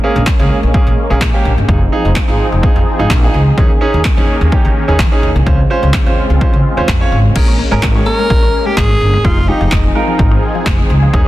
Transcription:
Already playing: supersaw synth G#3 A#3 C#4
0.04 grand piano A#3 C#4 G#4
0.16 upright bass A#1
0.26 kick, snare, clap
0.39 upright bass C#2, grand piano A#3 C#4 G#4
0.63 upright bass A#1
0.74 grand piano A#3 C#4 G#4, muted upright bass stroke, kick
0.87 upright bass A#2
1.10 upright bass A#1, grand piano A#3 C#4 G#4
1.21 upright bass A#2, kick, snare, clap
1.34 grand piano A#3 C#4 G4
1.45 upright bass A#1
1.58 upright bass G1
1.68 upright bass F1, supersaw synth F3 C4 D#4 G#4, grand piano D#4 F4 G#4, kick
1.92 grand piano D#4 F4 G#4
2.05 upright bass F1
2.15 kick, snare, clap
2.28 upright bass G#1, grand piano D#4 F4 G#4
2.52 upright bass F1
2.63 grand piano D#4 F4 G#4, kick
2.76 upright bass F2
2.99 upright bass G#1, grand piano D#4 F4 G#4
3.10 upright bass A#1, kick, snare, clap
3.23 grand piano D#4 F4 G#4
3.34 upright bass C#2
3.57 upright bass D#2, supersaw synth D#3 A#3 C#4, grand piano C#4 D#4 G#4, kick
3.81 grand piano C#4 D#4 G#4
3.94 upright bass D#2
4.04 kick, snare, clap
4.17 upright bass F2, grand piano C#4 D#4 G#4
4.41 upright bass D#2
4.52 grand piano C#4 D#4 G4, kick
4.65 upright bass D#3
4.88 upright bass D#2, grand piano C#4 D#4 G#4
4.99 upright bass D#3, kick, snare, clap
5.12 grand piano C#4 D#4 G#4
5.23 upright bass D#2
5.36 upright bass C2
5.46 upright bass C#2, supersaw synth C#3 G#3 C4 F4, grand piano C#4 F4 C5, kick
5.70 grand piano C#4 F4 C5
5.83 upright bass C#2
5.93 kick, snare, clap
6.06 upright bass D#2, grand piano C#4 F4 C5
6.30 upright bass C#2
6.41 grand piano C#4 F4 C5, kick
6.53 upright bass C#3
6.77 upright bass D#2, grand piano C#4 F4 C5
6.88 upright bass F2, kick, snare, clap
7.01 grand piano C#4 F4 C#5
7.12 upright bass G#1
7.35 upright bass A#1, supersaw synth G#3 A#3 C#4, grand piano C#4 G#4 A#4, synth arpeggio sound G#4, kick, crash
7.48 synth arpeggio sound C#4
7.59 synth arpeggio sound A#3
7.71 upright bass G#1, synth arpeggio sound G#3, grand piano C#4 G#4 A#4
7.82 upright bass G#1, synth arpeggio sound G#4, kick, snare, clap
7.95 grand piano C#4 G#4 C#5, synth arpeggio sound C#4
8.06 synth arpeggio sound A#3, alto saxophone A#4
8.19 synth arpeggio sound G#3
8.30 upright bass A#1, synth arpeggio sound G#4, kick
8.43 synth arpeggio sound C#4
8.66 synth arpeggio sound G#3, alto saxophone G4
8.77 upright bass G#1, alto saxophone G#4, kick, snare, clap
8.90 synth arpeggio sound C#4
9.01 upright bass G1
9.14 synth arpeggio sound G#3
9.24 upright bass F1, supersaw synth F3 C4 D#4 G#4, grand piano D#4 F4 G#4, synth arpeggio sound F4, alto saxophone F4, kick
9.37 synth arpeggio sound D#4
9.48 synth arpeggio sound G#3, grand piano D#4 F4 G4, alto saxophone D#4
9.61 upright bass F1, synth arpeggio sound F3
9.71 upright bass F1, synth arpeggio sound F4, kick, snare, clap
9.84 synth arpeggio sound D#4
9.95 synth arpeggio sound G#3, grand piano D#4 F4 A#4
10.08 synth arpeggio sound F3
10.19 upright bass G#1, synth arpeggio sound F4, kick
10.31 synth arpeggio sound D#4
10.55 synth arpeggio sound F3
10.66 upright bass F1, kick, snare, clap
10.79 synth arpeggio sound D#4
10.90 upright bass C#2
11.03 synth arpeggio sound F3
11.13 upright bass D#2, supersaw synth D#3 A#3 C#4, grand piano C#4 D#4 G#4, synth arpeggio sound D#4, kick

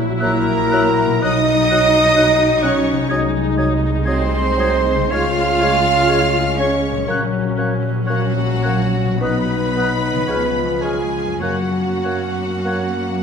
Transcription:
Already playing: double bass section A#1, harp A#2 F#3 E4 F#4, french horn section F#3 E4, viola section F#3 E4
0.20 french horn section F#3 E4, bassoon F#3, cello section A#3, clarinet A#4, trumpet section A#4, violin section A#4 A#5, oboe E5, flute F#6
0.71 bassoon F#3, oboe E5, flute F#6
1.06 harp B2
1.10 harp F#3
1.14 harp D#4
1.19 french horn section F#3, harp F#4, clarinet D#5, trumpet section D#5, flute F#6
1.23 double bass section B1, viola section F#3 D#4, bassoon F#3, french horn section D#4, cello section D#4, oboe D#5, violin section D#5 D#6
1.70 bassoon F#3, oboe D#5, flute F#6
2.16 bassoon F#3, oboe D#5, flute F#6
2.62 bassoon F#3, cello section C#4, clarinet C#5, trumpet section C#5, violin section C#5 C#6, oboe D#5, flute F#6
2.91 harp C3
2.96 harp F#3
3.00 harp D#4
3.05 french horn section G#3 D#4, harp G#4
3.09 double bass section C2, bassoon F#3, viola section G#3, oboe D#5, flute G#6
3.57 bassoon F#3, oboe D#5, flute G#6
4.05 bassoon F#3, french horn section G#3 D#4, cello section C4, trumpet section C5, clarinet C5, violin section C5 C6, oboe D#5, flute G#6
4.58 bassoon F#3, oboe D#5, flute G#6
4.94 harp C#3
4.98 harp G#3
5.03 harp C#4
5.07 french horn section G#3, harp C#5, oboe C#5, violin section F6, flute G#6
5.12 double bass section C#2, bassoon G#3, viola section C#4, french horn section C#4, cello section F4, clarinet F5, trumpet section F5, violin section F5
5.60 bassoon G#3, oboe C#5, flute G#6
6.08 bassoon G#3, oboe C#5, flute G#6
6.58 bassoon G#3, cello section C#4, trumpet section C#5, clarinet C#5, violin section C#5 C#6, oboe C#5, flute G#6
6.90 harp A#2
6.95 harp F#3
7.00 harp C#4
7.04 double bass section A#1, viola section F#3, french horn section C#4, harp C#5, oboe C#5
7.08 french horn section F#3, bassoon A#3, flute F#6
7.57 bassoon A#3, oboe C#5, flute F#6
8.05 french horn section F#3 C#4, cello section F#3, trumpet section F#4, clarinet F#4, violin section F#4 F#5, oboe C#5, flute F#6
8.10 bassoon A#3
8.62 bassoon A#3, oboe C#5, flute F#6
9.04 harp B2
9.08 harp F#3
9.13 harp D#4
9.18 double bass section B1, french horn section F#3 D#4, bassoon B3, viola section D#4, harp B4, clarinet B4, trumpet section B4
9.22 cello section B3, violin section B4 B5, oboe D#5, flute F#6
9.77 bassoon B3, oboe D#5, flute F#6
10.11 harp C#3
10.15 harp F3
10.20 harp C#4
10.24 viola section F3 C#4, harp G#4, oboe C#5
10.28 double bass section C#2, bassoon G#3, french horn section G#3 F4, flute F6
10.81 cello section G#3, bassoon G#3, violin section G#4 G#5, trumpet section G#4, clarinet G#4, oboe C#5, flute F6
11.25 harp F#2
11.29 harp F#3
11.34 harp C#4 A#4
11.40 double bass section F#2, cello section F#3, viola section A#3, french horn section A#3 F#4, bassoon A#3, clarinet F#4, trumpet section F#4, violin section F#4 F#5, oboe C#5, flute F#6
12.04 bassoon A#3, oboe C#5, flute F#6
12.64 bassoon A#3, french horn section A#3, oboe C#5, flute F#6

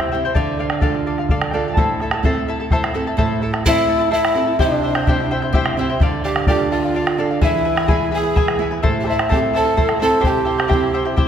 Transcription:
Already playing: nylon-string guitar C3, charango E4 G4 C5 E5 G5, harp C5 E5
0.00 bombo rim
0.12 nylon-string guitar C4 E4 G4, charango E4 C5 E5 G5
0.25 charango E4 C5 G5
0.35 nylon-string guitar D3, charango A4 D5 F5, bombo low
0.59 charango A4 D5 F5, harp F5
0.70 charango D5 F5, bombo rim
0.81 nylon-string guitar D4 F4 A4, charango A4 D5 F5, harp F5, bombo low
0.95 bombo rim
1.06 charango A4 D5 F5
1.18 charango D5 F5, bombo rim
1.29 charango A4 D5 F5, bombo low
1.42 bombo rim
1.51 nylon-string guitar D4 F4 A4, charango A4 D5 F5, harp G5
1.68 charango D5 F5
1.74 nylon-string guitar A2, charango C5, harp A5, bombo low
1.78 charango E4 A4 E5 A5
2.00 charango E4 A4 E5 A5, bombo rim
2.11 charango E4 A4 A5, bombo rim
2.23 nylon-string guitar C4 E4 A4, charango E4 A4 C5 E5 A5, bombo low
2.35 bombo rim
2.48 charango E4 A4 E5 A5
2.60 charango E4 A4 A5
2.71 charango E4 A4 C5 E5 A5, bombo rim, bombo low
2.84 bombo rim
2.94 nylon-string guitar C4 E4 A4, charango E4 A4 E5 A5
3.07 charango E4 A4 A5, bombo rim
3.17 nylon-string guitar A2, charango E4 A4 C5 E5 A5, bombo low
3.42 charango E4 A4 E5 A5
3.53 charango E4 A4 A5, bombo rim
3.65 nylon-string guitar C4 E4 A4, pan flute E4, charango E4 A4 C5 E5 A5, harp E5, bombo low
3.77 bombo rim
3.88 charango E4 A4 E5 A5
3.99 charango E4 A4 A5, bombo rim
4.11 charango E4 A4 C5 E5 A5, pan flute E4, harp E5
4.25 bombo rim
4.35 nylon-string guitar C4 E4 A4, charango E4 A4 E5 A5
4.47 charango E4 A4 A5
4.59 nylon-string guitar C3, pan flute D4, charango E4 G4 C5 E5 G5, harp D5, bombo low
4.83 charango E4 C5 E5 G5
4.95 charango E4 C5 G5, bombo rim
5.07 nylon-string guitar C4 E4 G4, charango E4 G4 C5 E5 G5, bombo low
5.20 bombo rim
5.31 charango E4 C5 E5 G5
5.42 charango E4 C5 G5, bombo rim
5.53 charango E4 G4 C5 E5 G5, nylon-string guitar C5, bombo low
5.66 bombo rim
5.77 nylon-string guitar C4 E4 G4 E5, charango E4 C5 E5 G5
5.90 charango E4 C5 G5
6.01 nylon-string guitar D3, charango A4 D5 F5, bombo low
6.24 pan flute G4, charango A4 D5 F5, harp G5
6.36 charango D5 F5, bombo rim
6.47 nylon-string guitar D4 F4 A4, pan flute G4, charango A4 D5 F5, harp G5, bombo low
6.59 bombo rim
6.71 pan flute F4, charango A4 D5 F5, harp F5
6.83 charango D5 F5, bombo rim
6.94 charango A4 D5 F5
7.07 bombo rim
7.18 nylon-string guitar D4 F4 A4, charango A4 D5 F5
7.30 charango D5 F5
7.41 nylon-string guitar E3, charango E4 G#4 B4 E5 G#5, pan flute E4, harp E5, bombo rim, bombo low
7.65 charango E4 B4 E5 G#5
7.76 charango E4 B4 G#5, bombo rim
7.88 nylon-string guitar B3 E4 G#4, charango E4 G#4 B4 E5 G#5, bombo low
8.11 charango E4 B4 E5 G#5, pan flute G#4, harp G#5
8.23 charango E4 B4 G#5
8.35 charango E4 G#4 B4 E5 G#5, bombo rim, bombo low
8.48 bombo rim
8.59 nylon-string guitar B3 E4 G#4, charango E4 B4 E5 G#5
8.71 charango E4 B4 G#5
8.83 nylon-string guitar A2, charango E4 A4 C5 E5 A5, bombo low
9.00 pan flute G4, harp G5
9.05 charango E4 C5 E5 A5
9.09 pan flute E4, harp E5
9.19 charango E4 C5 A5, bombo rim
9.29 nylon-string guitar C4 E4 A4, charango E4 A4 C5 E5 A5, pan flute G4, harp G5, bombo low
9.43 bombo rim
9.53 charango E4 C5 E5 A5, pan flute A4, harp A5
9.64 charango E4 C5 A5, bombo rim
9.76 charango E4 A4 C5 E5 A5, bombo low
9.89 bombo rim
9.99 nylon-string guitar C4 E4 A4, charango E4 C5 E5 A5, pan flute A4, harp A5
10.10 charango E4 C5 A5
10.20 charango E4 G4 C5 E5 G5, bombo low
10.25 nylon-string guitar C3, pan flute G4, harp G5
10.45 charango E4 C5 E5 G5
10.58 charango E4 C5 G5, bombo rim
10.68 charango E4 G4 C5 E5 G5, bombo low
10.72 nylon-string guitar C4 E4 G4
10.84 bombo rim
10.94 charango E4 C5 E5 G5
11.05 charango E4 C5 G5, bombo rim
11.16 charango E4 G4 C5 E5 G5, bombo low

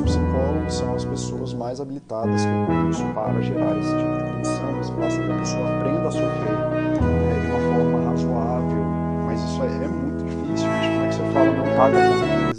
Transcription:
0.02 tuba B1, timpani E2, trombone section B2, french horn section B3, trumpet section B4
2.22 tuba G#2, trombone section G#3, french horn section G#4, trumpet section G#5
2.66 tuba E2, trombone section E3, french horn section E4, trumpet section E5
2.95 tuba B1, trombone section B2, french horn section B3, trumpet section B4
3.24 tuba B1, trombone section B2, french horn section B3, trumpet section B4
3.54 tuba B1, trombone section D#3 F#3, french horn section D#4, trumpet section D#5
4.41 trombone section D#3 F#3, french horn section D#4, trumpet section D#5
4.69 french horn section B3, trumpet section B4
4.97 french horn section E4, trumpet section E5
5.25 trombone section D#3 F#3, french horn section D#4, trumpet section D#5
6.12 trombone section D#3 F#3, french horn section D#4, trumpet section D#5
6.42 french horn section D#4, trumpet section D#5
6.70 french horn section D#4, trumpet section D#5
6.98 timpani E2, tuba E2, trombone section E3 G#3, french horn section B3, trumpet section B4
10.45 tuba A1, trombone section C#3 A3, french horn section E4, trumpet section E5
11.33 trombone section C#3 A3, french horn section E4, trumpet section E5
11.63 french horn section C#4, trumpet section C#5
11.92 french horn section F#4, trumpet section F#5
12.21 tuba D2, trombone section D3 F#3, french horn section E4, trumpet section E5

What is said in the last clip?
psicólogos são as pessoas mais habilitadas que eu conheço para gerar esse tipo de condição, um espaço onde a pessoa aprenda a sofrer é, de uma forma razoável. Mas isso é, é, muito difícil, bicho. Como é que você fala não paga a conta de luz